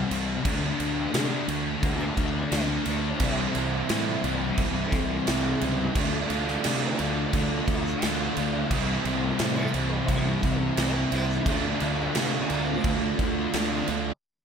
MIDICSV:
0, 0, Header, 1, 6, 480
1, 0, Start_track
1, 0, Tempo, 688863
1, 318, Time_signature, 4, 2, 24, 8
1, 9851, End_track
2, 0, Start_track
2, 0, Title_t, "Overdriven electric guitar"
2, 0, Program_c, 0, 29
2, 2237, Note_on_c, 0, 52, 93
2, 2251, Note_on_c, 0, 64, 93
2, 2466, Note_off_c, 0, 64, 0
2, 2469, Note_on_c, 0, 64, 72
2, 2707, Note_off_c, 0, 52, 0
2, 2710, Note_on_c, 0, 52, 79
2, 2728, Note_off_c, 0, 64, 0
2, 2731, Note_on_c, 0, 64, 102
2, 2949, Note_off_c, 0, 64, 0
2, 2952, Note_on_c, 0, 64, 75
2, 3667, Note_off_c, 0, 52, 0
2, 3670, Note_on_c, 0, 52, 73
2, 3688, Note_off_c, 0, 64, 0
2, 3691, Note_on_c, 0, 64, 80
2, 3908, Note_off_c, 0, 64, 0
2, 3911, Note_on_c, 0, 64, 82
2, 4149, Note_off_c, 0, 52, 0
2, 4171, Note_off_c, 0, 64, 0
2, 4174, Note_on_c, 0, 65, 90
2, 4380, Note_off_c, 0, 65, 0
2, 4388, Note_on_c, 0, 65, 76
2, 4642, Note_off_c, 0, 65, 0
2, 4651, Note_on_c, 0, 65, 96
2, 4858, Note_off_c, 0, 65, 0
2, 4866, Note_on_c, 0, 65, 72
2, 5599, Note_off_c, 0, 65, 0
2, 5607, Note_on_c, 0, 65, 84
2, 5812, Note_off_c, 0, 65, 0
2, 5820, Note_on_c, 0, 65, 74
2, 6052, Note_off_c, 0, 65, 0
2, 6071, Note_on_c, 0, 52, 98
2, 6089, Note_on_c, 0, 64, 100
2, 6301, Note_off_c, 0, 64, 0
2, 6304, Note_on_c, 0, 64, 70
2, 6541, Note_off_c, 0, 52, 0
2, 6544, Note_on_c, 0, 52, 91
2, 6565, Note_off_c, 0, 64, 0
2, 6568, Note_on_c, 0, 64, 91
2, 6781, Note_off_c, 0, 64, 0
2, 6784, Note_on_c, 0, 64, 80
2, 7503, Note_off_c, 0, 52, 0
2, 7506, Note_on_c, 0, 52, 75
2, 7526, Note_off_c, 0, 64, 0
2, 7528, Note_on_c, 0, 64, 78
2, 7743, Note_off_c, 0, 64, 0
2, 7745, Note_on_c, 0, 64, 88
2, 7983, Note_off_c, 0, 52, 0
2, 8004, Note_off_c, 0, 64, 0
2, 8006, Note_on_c, 0, 65, 101
2, 8224, Note_off_c, 0, 65, 0
2, 8232, Note_on_c, 0, 65, 72
2, 8484, Note_off_c, 0, 65, 0
2, 8492, Note_on_c, 0, 65, 97
2, 8696, Note_off_c, 0, 65, 0
2, 8705, Note_on_c, 0, 65, 82
2, 9443, Note_off_c, 0, 65, 0
2, 9452, Note_on_c, 0, 65, 79
2, 9665, Note_off_c, 0, 65, 0
2, 9673, Note_on_c, 0, 65, 73
2, 9851, Note_off_c, 0, 65, 0
2, 9851, End_track
3, 0, Start_track
3, 0, Title_t, "Distorted electric guitar"
3, 0, Program_c, 1, 30
3, 0, Note_on_c, 1, 48, 102
3, 0, Note_on_c, 1, 52, 102
3, 0, Note_on_c, 1, 55, 101
3, 0, Note_on_c, 1, 60, 101
3, 0, Note_on_c, 1, 64, 106
3, 299, Note_off_c, 1, 48, 0
3, 305, Note_off_c, 1, 55, 0
3, 306, Note_off_c, 1, 52, 0
3, 308, Note_off_c, 1, 60, 0
3, 326, Note_off_c, 1, 64, 0
3, 328, Note_on_c, 1, 65, 99
3, 2229, Note_off_c, 1, 65, 0
3, 9851, End_track
4, 0, Start_track
4, 0, Title_t, "Distorted electric guitar"
4, 0, Program_c, 2, 30
4, 0, Note_on_c, 2, 48, 69
4, 0, Note_on_c, 2, 55, 90
4, 64, Note_on_c, 2, 60, 66
4, 78, Note_off_c, 2, 55, 0
4, 86, Note_on_c, 2, 55, 47
4, 297, Note_off_c, 2, 60, 0
4, 300, Note_off_c, 2, 48, 0
4, 304, Note_on_c, 2, 50, 92
4, 308, Note_off_c, 2, 55, 0
4, 318, Note_on_c, 2, 57, 104
4, 327, Note_on_c, 2, 62, 107
4, 546, Note_off_c, 2, 62, 0
4, 554, Note_on_c, 2, 62, 76
4, 566, Note_off_c, 2, 57, 0
4, 575, Note_on_c, 2, 57, 59
4, 780, Note_off_c, 2, 50, 0
4, 788, Note_on_c, 2, 50, 73
4, 794, Note_off_c, 2, 57, 0
4, 802, Note_off_c, 2, 62, 0
4, 802, Note_on_c, 2, 57, 68
4, 811, Note_on_c, 2, 62, 87
4, 1025, Note_off_c, 2, 62, 0
4, 1033, Note_on_c, 2, 62, 83
4, 1045, Note_off_c, 2, 57, 0
4, 1054, Note_on_c, 2, 57, 64
4, 1262, Note_off_c, 2, 50, 0
4, 1270, Note_on_c, 2, 50, 94
4, 1274, Note_off_c, 2, 57, 0
4, 1282, Note_on_c, 2, 57, 94
4, 1283, Note_off_c, 2, 62, 0
4, 1292, Note_on_c, 2, 62, 117
4, 1502, Note_off_c, 2, 62, 0
4, 1510, Note_on_c, 2, 62, 85
4, 1524, Note_off_c, 2, 57, 0
4, 1532, Note_on_c, 2, 57, 64
4, 1744, Note_off_c, 2, 50, 0
4, 1752, Note_on_c, 2, 50, 71
4, 1753, Note_off_c, 2, 57, 0
4, 1762, Note_on_c, 2, 57, 71
4, 1763, Note_off_c, 2, 62, 0
4, 1771, Note_on_c, 2, 62, 90
4, 1982, Note_off_c, 2, 62, 0
4, 1990, Note_on_c, 2, 62, 68
4, 2003, Note_off_c, 2, 57, 0
4, 2011, Note_on_c, 2, 57, 54
4, 2220, Note_off_c, 2, 50, 0
4, 2220, Note_off_c, 2, 62, 0
4, 2230, Note_off_c, 2, 57, 0
4, 2233, Note_on_c, 2, 48, 113
4, 2245, Note_on_c, 2, 55, 98
4, 2256, Note_on_c, 2, 60, 102
4, 2465, Note_off_c, 2, 60, 0
4, 2473, Note_on_c, 2, 60, 78
4, 2484, Note_off_c, 2, 55, 0
4, 2492, Note_on_c, 2, 55, 64
4, 2700, Note_off_c, 2, 48, 0
4, 2708, Note_on_c, 2, 48, 67
4, 2711, Note_off_c, 2, 55, 0
4, 2719, Note_on_c, 2, 55, 74
4, 2720, Note_off_c, 2, 60, 0
4, 2728, Note_on_c, 2, 60, 79
4, 2943, Note_off_c, 2, 60, 0
4, 2952, Note_on_c, 2, 60, 71
4, 2960, Note_off_c, 2, 55, 0
4, 2969, Note_on_c, 2, 55, 60
4, 3180, Note_off_c, 2, 48, 0
4, 3188, Note_on_c, 2, 48, 105
4, 3193, Note_off_c, 2, 55, 0
4, 3202, Note_on_c, 2, 55, 114
4, 3204, Note_off_c, 2, 60, 0
4, 3212, Note_on_c, 2, 60, 113
4, 3425, Note_off_c, 2, 60, 0
4, 3433, Note_on_c, 2, 60, 84
4, 3442, Note_off_c, 2, 55, 0
4, 3450, Note_on_c, 2, 55, 62
4, 3662, Note_off_c, 2, 48, 0
4, 3670, Note_on_c, 2, 48, 74
4, 3671, Note_off_c, 2, 55, 0
4, 3679, Note_on_c, 2, 55, 76
4, 3681, Note_off_c, 2, 60, 0
4, 3690, Note_on_c, 2, 60, 82
4, 3898, Note_off_c, 2, 60, 0
4, 3907, Note_on_c, 2, 60, 61
4, 3920, Note_off_c, 2, 55, 0
4, 3928, Note_on_c, 2, 55, 55
4, 4136, Note_off_c, 2, 60, 0
4, 4138, Note_off_c, 2, 48, 0
4, 4147, Note_off_c, 2, 55, 0
4, 4149, Note_on_c, 2, 50, 117
4, 4160, Note_on_c, 2, 57, 106
4, 4168, Note_on_c, 2, 62, 99
4, 4379, Note_off_c, 2, 62, 0
4, 4388, Note_on_c, 2, 62, 84
4, 4403, Note_off_c, 2, 57, 0
4, 4411, Note_on_c, 2, 57, 69
4, 4626, Note_off_c, 2, 50, 0
4, 4634, Note_on_c, 2, 50, 73
4, 4638, Note_off_c, 2, 57, 0
4, 4645, Note_off_c, 2, 62, 0
4, 4646, Note_on_c, 2, 57, 81
4, 4653, Note_on_c, 2, 62, 79
4, 4866, Note_off_c, 2, 62, 0
4, 4874, Note_on_c, 2, 62, 81
4, 4890, Note_off_c, 2, 57, 0
4, 4898, Note_on_c, 2, 57, 65
4, 5106, Note_off_c, 2, 50, 0
4, 5114, Note_on_c, 2, 50, 104
4, 5117, Note_off_c, 2, 57, 0
4, 5126, Note_off_c, 2, 62, 0
4, 5126, Note_on_c, 2, 57, 97
4, 5135, Note_on_c, 2, 62, 115
4, 5341, Note_off_c, 2, 62, 0
4, 5349, Note_on_c, 2, 62, 76
4, 5364, Note_off_c, 2, 57, 0
4, 5372, Note_on_c, 2, 57, 58
4, 5579, Note_off_c, 2, 50, 0
4, 5588, Note_on_c, 2, 50, 74
4, 5593, Note_off_c, 2, 57, 0
4, 5601, Note_on_c, 2, 57, 72
4, 5602, Note_off_c, 2, 62, 0
4, 5610, Note_on_c, 2, 62, 78
4, 5822, Note_off_c, 2, 62, 0
4, 5830, Note_on_c, 2, 62, 56
4, 5845, Note_off_c, 2, 57, 0
4, 5853, Note_on_c, 2, 57, 53
4, 6055, Note_off_c, 2, 50, 0
4, 6057, Note_off_c, 2, 62, 0
4, 6068, Note_off_c, 2, 57, 0
4, 6072, Note_on_c, 2, 48, 101
4, 6081, Note_on_c, 2, 55, 107
4, 6089, Note_on_c, 2, 60, 122
4, 6305, Note_off_c, 2, 60, 0
4, 6314, Note_on_c, 2, 60, 83
4, 6326, Note_off_c, 2, 55, 0
4, 6334, Note_on_c, 2, 55, 70
4, 6537, Note_off_c, 2, 48, 0
4, 6545, Note_on_c, 2, 48, 73
4, 6548, Note_off_c, 2, 55, 0
4, 6554, Note_off_c, 2, 60, 0
4, 6556, Note_on_c, 2, 55, 72
4, 6563, Note_on_c, 2, 60, 77
4, 6777, Note_off_c, 2, 60, 0
4, 6786, Note_on_c, 2, 60, 74
4, 6800, Note_off_c, 2, 55, 0
4, 6808, Note_on_c, 2, 55, 69
4, 7016, Note_off_c, 2, 48, 0
4, 7024, Note_on_c, 2, 48, 100
4, 7026, Note_off_c, 2, 55, 0
4, 7034, Note_on_c, 2, 55, 104
4, 7037, Note_off_c, 2, 60, 0
4, 7045, Note_on_c, 2, 60, 118
4, 7253, Note_off_c, 2, 60, 0
4, 7262, Note_on_c, 2, 60, 74
4, 7276, Note_off_c, 2, 55, 0
4, 7284, Note_on_c, 2, 55, 57
4, 7496, Note_off_c, 2, 48, 0
4, 7504, Note_on_c, 2, 48, 85
4, 7505, Note_off_c, 2, 55, 0
4, 7513, Note_on_c, 2, 55, 83
4, 7515, Note_off_c, 2, 60, 0
4, 7523, Note_on_c, 2, 60, 84
4, 7738, Note_off_c, 2, 60, 0
4, 7746, Note_on_c, 2, 60, 70
4, 7758, Note_off_c, 2, 55, 0
4, 7767, Note_on_c, 2, 55, 52
4, 7974, Note_off_c, 2, 48, 0
4, 7975, Note_off_c, 2, 60, 0
4, 7985, Note_off_c, 2, 55, 0
4, 7985, Note_on_c, 2, 50, 110
4, 7999, Note_on_c, 2, 57, 110
4, 8008, Note_on_c, 2, 62, 104
4, 8215, Note_off_c, 2, 62, 0
4, 8224, Note_on_c, 2, 62, 90
4, 8237, Note_off_c, 2, 57, 0
4, 8245, Note_on_c, 2, 57, 65
4, 8453, Note_off_c, 2, 50, 0
4, 8462, Note_on_c, 2, 50, 76
4, 8467, Note_off_c, 2, 57, 0
4, 8475, Note_on_c, 2, 57, 81
4, 8477, Note_off_c, 2, 62, 0
4, 8485, Note_on_c, 2, 62, 85
4, 8701, Note_off_c, 2, 62, 0
4, 8709, Note_on_c, 2, 62, 82
4, 8720, Note_off_c, 2, 57, 0
4, 8729, Note_on_c, 2, 57, 61
4, 8940, Note_off_c, 2, 50, 0
4, 8948, Note_on_c, 2, 50, 101
4, 8952, Note_off_c, 2, 57, 0
4, 8961, Note_off_c, 2, 62, 0
4, 8961, Note_on_c, 2, 57, 95
4, 8969, Note_on_c, 2, 62, 104
4, 9186, Note_off_c, 2, 62, 0
4, 9194, Note_on_c, 2, 62, 79
4, 9206, Note_off_c, 2, 57, 0
4, 9214, Note_on_c, 2, 57, 58
4, 9422, Note_off_c, 2, 50, 0
4, 9431, Note_on_c, 2, 50, 84
4, 9435, Note_off_c, 2, 57, 0
4, 9444, Note_on_c, 2, 57, 74
4, 9447, Note_off_c, 2, 62, 0
4, 9455, Note_on_c, 2, 62, 83
4, 9668, Note_off_c, 2, 62, 0
4, 9677, Note_on_c, 2, 62, 72
4, 9689, Note_off_c, 2, 57, 0
4, 9697, Note_on_c, 2, 57, 47
4, 9851, Note_off_c, 2, 50, 0
4, 9851, Note_off_c, 2, 57, 0
4, 9851, Note_off_c, 2, 62, 0
4, 9851, End_track
5, 0, Start_track
5, 0, Title_t, "Fingered electric bass"
5, 0, Program_c, 3, 33
5, 76, Note_on_c, 3, 36, 100
5, 255, Note_off_c, 3, 36, 0
5, 317, Note_on_c, 3, 38, 103
5, 496, Note_off_c, 3, 38, 0
5, 557, Note_on_c, 3, 38, 92
5, 736, Note_off_c, 3, 38, 0
5, 793, Note_on_c, 3, 48, 90
5, 973, Note_off_c, 3, 48, 0
5, 1032, Note_on_c, 3, 38, 98
5, 1213, Note_off_c, 3, 38, 0
5, 1274, Note_on_c, 3, 38, 98
5, 1454, Note_off_c, 3, 38, 0
5, 1517, Note_on_c, 3, 38, 95
5, 1696, Note_off_c, 3, 38, 0
5, 1754, Note_on_c, 3, 38, 90
5, 1934, Note_off_c, 3, 38, 0
5, 1995, Note_on_c, 3, 38, 81
5, 2174, Note_off_c, 3, 38, 0
5, 2232, Note_on_c, 3, 36, 91
5, 2413, Note_off_c, 3, 36, 0
5, 2475, Note_on_c, 3, 36, 91
5, 2654, Note_off_c, 3, 36, 0
5, 2716, Note_on_c, 3, 45, 95
5, 2895, Note_off_c, 3, 45, 0
5, 2953, Note_on_c, 3, 36, 98
5, 3133, Note_off_c, 3, 36, 0
5, 3191, Note_on_c, 3, 36, 100
5, 3372, Note_off_c, 3, 36, 0
5, 3430, Note_on_c, 3, 36, 88
5, 3610, Note_off_c, 3, 36, 0
5, 3679, Note_on_c, 3, 36, 84
5, 3856, Note_off_c, 3, 36, 0
5, 3917, Note_on_c, 3, 37, 91
5, 4095, Note_off_c, 3, 37, 0
5, 4150, Note_on_c, 3, 38, 103
5, 4330, Note_off_c, 3, 38, 0
5, 4391, Note_on_c, 3, 38, 92
5, 4571, Note_off_c, 3, 38, 0
5, 4636, Note_on_c, 3, 48, 97
5, 4814, Note_off_c, 3, 48, 0
5, 4875, Note_on_c, 3, 38, 85
5, 5053, Note_off_c, 3, 38, 0
5, 5110, Note_on_c, 3, 38, 95
5, 5290, Note_off_c, 3, 38, 0
5, 5349, Note_on_c, 3, 38, 99
5, 5529, Note_off_c, 3, 38, 0
5, 5594, Note_on_c, 3, 38, 87
5, 5772, Note_off_c, 3, 38, 0
5, 5833, Note_on_c, 3, 38, 98
5, 6011, Note_off_c, 3, 38, 0
5, 6065, Note_on_c, 3, 36, 105
5, 6246, Note_off_c, 3, 36, 0
5, 6303, Note_on_c, 3, 36, 102
5, 6485, Note_off_c, 3, 36, 0
5, 6547, Note_on_c, 3, 45, 105
5, 6727, Note_off_c, 3, 45, 0
5, 6788, Note_on_c, 3, 36, 93
5, 6968, Note_off_c, 3, 36, 0
5, 7030, Note_on_c, 3, 36, 101
5, 7209, Note_off_c, 3, 36, 0
5, 7270, Note_on_c, 3, 36, 105
5, 7449, Note_off_c, 3, 36, 0
5, 7509, Note_on_c, 3, 36, 88
5, 7688, Note_off_c, 3, 36, 0
5, 7750, Note_on_c, 3, 36, 96
5, 7929, Note_off_c, 3, 36, 0
5, 7985, Note_on_c, 3, 38, 104
5, 8167, Note_off_c, 3, 38, 0
5, 8233, Note_on_c, 3, 38, 94
5, 8412, Note_off_c, 3, 38, 0
5, 8474, Note_on_c, 3, 48, 89
5, 8653, Note_off_c, 3, 48, 0
5, 8713, Note_on_c, 3, 38, 85
5, 8892, Note_off_c, 3, 38, 0
5, 8949, Note_on_c, 3, 38, 96
5, 9130, Note_off_c, 3, 38, 0
5, 9190, Note_on_c, 3, 38, 106
5, 9371, Note_off_c, 3, 38, 0
5, 9432, Note_on_c, 3, 38, 86
5, 9613, Note_off_c, 3, 38, 0
5, 9674, Note_on_c, 3, 38, 91
5, 9851, Note_off_c, 3, 38, 0
5, 9851, End_track
6, 0, Start_track
6, 0, Title_t, "Drums"
6, 78, Note_on_c, 9, 49, 74
6, 148, Note_off_c, 9, 49, 0
6, 314, Note_on_c, 9, 36, 116
6, 315, Note_on_c, 9, 49, 87
6, 384, Note_off_c, 9, 36, 0
6, 385, Note_off_c, 9, 49, 0
6, 556, Note_on_c, 9, 49, 64
6, 626, Note_off_c, 9, 49, 0
6, 795, Note_on_c, 9, 49, 93
6, 800, Note_on_c, 9, 38, 127
6, 864, Note_off_c, 9, 49, 0
6, 870, Note_off_c, 9, 38, 0
6, 1035, Note_on_c, 9, 49, 69
6, 1104, Note_off_c, 9, 49, 0
6, 1275, Note_on_c, 9, 36, 110
6, 1275, Note_on_c, 9, 49, 74
6, 1344, Note_off_c, 9, 36, 0
6, 1345, Note_off_c, 9, 49, 0
6, 1514, Note_on_c, 9, 36, 93
6, 1516, Note_on_c, 9, 49, 61
6, 1584, Note_off_c, 9, 36, 0
6, 1586, Note_off_c, 9, 49, 0
6, 1755, Note_on_c, 9, 49, 80
6, 1760, Note_on_c, 9, 38, 115
6, 1824, Note_off_c, 9, 49, 0
6, 1830, Note_off_c, 9, 38, 0
6, 1990, Note_on_c, 9, 49, 63
6, 2059, Note_off_c, 9, 49, 0
6, 2228, Note_on_c, 9, 49, 86
6, 2231, Note_on_c, 9, 36, 111
6, 2298, Note_off_c, 9, 49, 0
6, 2301, Note_off_c, 9, 36, 0
6, 2472, Note_on_c, 9, 49, 62
6, 2542, Note_off_c, 9, 49, 0
6, 2712, Note_on_c, 9, 49, 86
6, 2717, Note_on_c, 9, 38, 115
6, 2782, Note_off_c, 9, 49, 0
6, 2787, Note_off_c, 9, 38, 0
6, 2954, Note_on_c, 9, 49, 59
6, 3024, Note_off_c, 9, 49, 0
6, 3189, Note_on_c, 9, 49, 80
6, 3191, Note_on_c, 9, 36, 103
6, 3259, Note_off_c, 9, 49, 0
6, 3260, Note_off_c, 9, 36, 0
6, 3430, Note_on_c, 9, 36, 88
6, 3433, Note_on_c, 9, 49, 67
6, 3438, Note_on_c, 9, 38, 31
6, 3500, Note_off_c, 9, 36, 0
6, 3502, Note_off_c, 9, 49, 0
6, 3508, Note_off_c, 9, 38, 0
6, 3672, Note_on_c, 9, 49, 81
6, 3678, Note_on_c, 9, 38, 123
6, 3742, Note_off_c, 9, 49, 0
6, 3747, Note_off_c, 9, 38, 0
6, 3912, Note_on_c, 9, 49, 64
6, 3982, Note_off_c, 9, 49, 0
6, 4149, Note_on_c, 9, 36, 120
6, 4149, Note_on_c, 9, 49, 90
6, 4219, Note_off_c, 9, 36, 0
6, 4219, Note_off_c, 9, 49, 0
6, 4390, Note_on_c, 9, 49, 62
6, 4459, Note_off_c, 9, 49, 0
6, 4514, Note_on_c, 9, 38, 38
6, 4583, Note_off_c, 9, 38, 0
6, 4627, Note_on_c, 9, 49, 102
6, 4632, Note_on_c, 9, 38, 106
6, 4696, Note_off_c, 9, 49, 0
6, 4702, Note_off_c, 9, 38, 0
6, 4869, Note_on_c, 9, 49, 65
6, 4939, Note_off_c, 9, 49, 0
6, 5109, Note_on_c, 9, 36, 106
6, 5110, Note_on_c, 9, 49, 84
6, 5179, Note_off_c, 9, 36, 0
6, 5180, Note_off_c, 9, 49, 0
6, 5349, Note_on_c, 9, 36, 95
6, 5350, Note_on_c, 9, 49, 73
6, 5419, Note_off_c, 9, 36, 0
6, 5420, Note_off_c, 9, 49, 0
6, 5589, Note_on_c, 9, 49, 84
6, 5594, Note_on_c, 9, 38, 114
6, 5658, Note_off_c, 9, 49, 0
6, 5664, Note_off_c, 9, 38, 0
6, 5830, Note_on_c, 9, 49, 65
6, 5900, Note_off_c, 9, 49, 0
6, 6068, Note_on_c, 9, 36, 105
6, 6068, Note_on_c, 9, 49, 84
6, 6138, Note_off_c, 9, 36, 0
6, 6138, Note_off_c, 9, 49, 0
6, 6308, Note_on_c, 9, 49, 57
6, 6378, Note_off_c, 9, 49, 0
6, 6543, Note_on_c, 9, 49, 81
6, 6548, Note_on_c, 9, 38, 127
6, 6612, Note_off_c, 9, 49, 0
6, 6618, Note_off_c, 9, 38, 0
6, 6786, Note_on_c, 9, 49, 61
6, 6856, Note_off_c, 9, 49, 0
6, 7027, Note_on_c, 9, 36, 119
6, 7029, Note_on_c, 9, 49, 83
6, 7097, Note_off_c, 9, 36, 0
6, 7099, Note_off_c, 9, 49, 0
6, 7268, Note_on_c, 9, 36, 91
6, 7269, Note_on_c, 9, 49, 62
6, 7275, Note_on_c, 9, 38, 34
6, 7338, Note_off_c, 9, 36, 0
6, 7339, Note_off_c, 9, 49, 0
6, 7344, Note_off_c, 9, 38, 0
6, 7506, Note_on_c, 9, 49, 87
6, 7512, Note_on_c, 9, 38, 116
6, 7576, Note_off_c, 9, 49, 0
6, 7582, Note_off_c, 9, 38, 0
6, 7748, Note_on_c, 9, 49, 68
6, 7818, Note_off_c, 9, 49, 0
6, 7985, Note_on_c, 9, 36, 119
6, 7987, Note_on_c, 9, 49, 87
6, 8055, Note_off_c, 9, 36, 0
6, 8056, Note_off_c, 9, 49, 0
6, 8224, Note_on_c, 9, 49, 62
6, 8294, Note_off_c, 9, 49, 0
6, 8465, Note_on_c, 9, 49, 95
6, 8471, Note_on_c, 9, 38, 119
6, 8535, Note_off_c, 9, 49, 0
6, 8540, Note_off_c, 9, 38, 0
6, 8708, Note_on_c, 9, 49, 62
6, 8778, Note_off_c, 9, 49, 0
6, 8949, Note_on_c, 9, 36, 119
6, 8949, Note_on_c, 9, 49, 82
6, 9018, Note_off_c, 9, 36, 0
6, 9019, Note_off_c, 9, 49, 0
6, 9191, Note_on_c, 9, 36, 93
6, 9192, Note_on_c, 9, 49, 61
6, 9261, Note_off_c, 9, 36, 0
6, 9262, Note_off_c, 9, 49, 0
6, 9431, Note_on_c, 9, 49, 86
6, 9437, Note_on_c, 9, 38, 122
6, 9501, Note_off_c, 9, 49, 0
6, 9507, Note_off_c, 9, 38, 0
6, 9669, Note_on_c, 9, 49, 63
6, 9738, Note_off_c, 9, 49, 0
6, 9851, End_track
0, 0, End_of_file